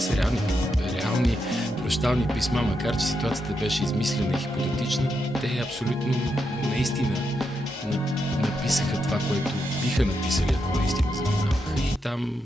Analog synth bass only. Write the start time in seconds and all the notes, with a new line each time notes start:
0.12 G#1
0.38 G#2
0.49 A#1
1.51 A#2
9.97 G#1
10.37 F#1
10.63 F#2
10.74 G#1
11.25 G#2
11.40 G#2
11.66 D#2
11.77 F#1
11.91 G#1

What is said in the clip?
са реални, реални прощални писма, макар че ситуацията беше измислена и хипотетична, те абсолютно наистина написаха това, което биха написали, ако наистина заминаваха и там